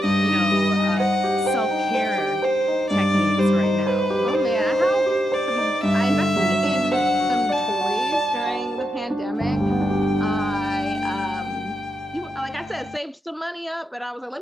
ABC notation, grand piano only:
X:1
M:6/8
L:1/16
Q:3/8=38
K:G
V:1 name="Grand piano"
G,, _E, G, _E c G c E c G c E | G,, _E, G, _E c G c E c G c E | G,, D, F, D c F d F d F c D | [G,,,D,,G,B,DG]12 |]